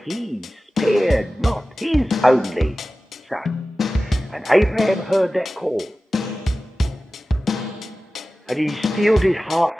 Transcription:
0.10 closed hi-hat medium
0.43 closed hi-hat soft
0.76 snare loud
0.76 closed hi-hat medium
0.94 snare soft
1.10 kick medium
1.10 closed hi-hat soft
1.44 kick loud
1.44 closed hi-hat medium
1.77 closed hi-hat medium
1.94 kick medium
2.10 snare medium
2.10 closed hi-hat medium
2.44 closed hi-hat medium
2.61 kick medium
2.78 closed hi-hat medium
3.11 closed hi-hat medium
3.45 high tom medium
3.79 snare medium
3.95 kick medium
4.12 kick loud
4.12 closed hi-hat medium
4.45 closed hi-hat medium
4.62 kick medium
4.78 snare medium
4.78 closed hi-hat medium
5.12 closed hi-hat medium
5.45 closed hi-hat medium
5.79 closed hi-hat soft
6.13 snare loud
6.13 closed hi-hat medium
6.46 kick medium
6.46 closed hi-hat medium
6.80 kick medium
6.80 closed hi-hat medium
7.13 closed hi-hat medium
7.31 kick medium
7.47 snare loud
7.47 closed hi-hat medium
7.81 closed hi-hat medium
8.15 closed hi-hat medium
8.48 closed hi-hat medium
8.67 snare soft
8.83 snare loud
8.83 closed hi-hat medium
9.01 snare soft
9.16 kick medium
9.16 closed hi-hat medium
9.50 closed hi-hat medium

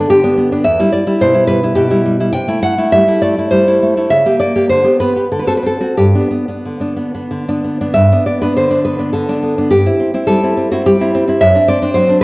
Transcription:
0.00 0.23 B3 soft
0.00 0.23 D4 soft
0.10 0.65 D3 soft
0.10 0.62 G4 medium
0.24 0.36 B3 soft
0.24 0.51 D4 soft
0.38 0.51 B3 soft
0.52 0.64 B3 soft
0.52 0.64 D4 soft
0.64 0.79 E2 medium
0.64 0.91 E5 medium
0.79 0.92 G3 soft
0.79 1.06 E4 soft
0.92 1.05 G3 soft
0.92 1.20 D5 medium
1.06 1.33 G3 soft
1.06 1.33 E4 soft
1.21 1.75 B2 soft
1.21 1.47 C5 medium
1.34 1.47 G3 soft
1.34 1.63 E4 soft
1.47 1.62 G3 soft
1.47 1.75 B4 medium
1.63 1.89 G3 soft
1.63 1.89 E4 soft
1.75 2.33 B2 soft
1.75 2.30 G4 medium
1.91 2.04 G3 soft
1.91 2.19 E4 soft
2.05 2.19 G3 soft
2.20 2.32 G3 soft
2.20 2.32 E4 soft
2.33 2.47 C3 soft
2.33 2.60 G5 medium
2.48 2.61 A3 soft
2.48 2.77 E4 soft
2.63 2.77 A3 soft
2.63 2.90 F#5 medium
2.78 3.07 A3 soft
2.78 3.07 E4 soft
2.92 3.50 G3 soft
2.92 3.20 E5 medium
3.08 3.21 A3 soft
3.08 3.37 E4 soft
3.22 3.36 A3 soft
3.22 3.49 D5 medium
3.38 3.66 A3 soft
3.38 3.66 E4 soft
3.51 4.10 G3 soft
3.51 4.07 C5 medium
3.67 3.81 A3 soft
3.67 3.96 E4 soft
3.82 3.96 A3 soft
3.97 4.09 A3 soft
3.97 4.09 E4 soft
4.10 4.24 C#3 soft
4.10 4.38 E5 medium
4.26 4.39 A#3 soft
4.26 4.54 G4 soft
4.40 4.55 A#3 soft
4.40 4.68 D5 medium
4.56 4.68 A#3 soft
4.56 4.68 G4 soft
4.69 4.84 D3 soft
4.69 4.98 C5 medium
4.84 5.00 B3 soft
4.84 5.15 G4 soft
5.00 5.15 B3 soft
5.00 5.29 B4 medium
5.16 5.29 B3 soft
5.16 5.30 G4 soft
5.32 5.46 D3 soft
5.32 5.39 A4 medium
5.39 5.47 B4 soft
5.47 5.62 C4 soft
5.47 5.80 F#4 soft
5.47 5.56 A4 medium
5.57 5.66 B4 soft
5.63 5.79 C4 soft
5.63 5.95 A4 soft
5.80 5.95 C4 soft
5.80 5.95 F#4 soft
5.97 6.13 G2 soft
5.97 7.59 G4 soft
6.15 6.29 B3 soft
6.15 6.48 D4 soft
6.31 6.47 B3 soft
6.48 6.79 B3 soft
6.48 6.80 D4 soft
6.66 7.30 D3 soft
6.80 6.95 B3 soft
6.80 7.13 D4 soft
6.96 7.13 B3 soft
7.14 7.47 B3 soft
7.14 7.47 D4 soft
7.31 7.95 D3 soft
7.48 7.63 B3 soft
7.48 7.80 D4 soft
7.64 7.79 B3 soft
7.81 7.94 B3 soft
7.81 7.94 D4 soft
7.94 8.09 G2 soft
7.94 8.23 E5 medium
8.12 8.26 B3 soft
8.12 8.42 D4 soft
8.26 8.41 B3 soft
8.26 8.40 D5 medium
8.42 8.68 B3 soft
8.42 8.69 D4 soft
8.42 8.55 B4 medium
8.57 9.12 D3 soft
8.57 8.84 C5 medium
8.70 8.84 B3 soft
8.70 8.98 D4 soft
8.85 8.97 B3 soft
8.85 9.12 B4 medium
8.99 9.27 B3 soft
8.99 9.28 D4 soft
9.13 9.71 D3 soft
9.13 9.68 A4 medium
9.28 9.41 B3 soft
9.28 9.57 D4 soft
9.43 9.57 B3 soft
9.58 9.70 B3 soft
9.58 9.70 D4 soft
9.71 9.85 G2 soft
9.71 10.25 G4 medium
9.86 9.98 C4 soft
9.86 10.13 E4 soft
9.99 10.13 C4 soft
10.14 10.42 C4 soft
10.14 10.42 E4 soft
10.27 10.85 G3 soft
10.27 10.69 A4 medium
10.43 10.56 C4 soft
10.43 10.71 E4 soft
10.57 10.71 C4 soft
10.71 11.00 C4 soft
10.71 11.00 E4 soft
10.71 10.85 F#4 medium
10.86 11.41 G3 soft
10.86 11.39 G4 medium
11.01 11.14 C4 soft
11.01 11.28 E4 soft
11.15 11.26 C4 soft
11.28 11.40 C4 soft
11.28 11.40 E4 soft
11.41 11.55 F#2 soft
11.41 11.67 E5 medium
11.55 11.67 C4 soft
11.55 11.82 D4 soft
11.68 11.81 C4 soft
11.68 11.94 D5 medium
11.82 12.08 C4 soft
11.82 12.08 D4 soft
11.94 12.23 F#3 soft
11.94 12.21 C5 medium
12.09 12.21 C4 soft
12.09 12.23 D4 soft

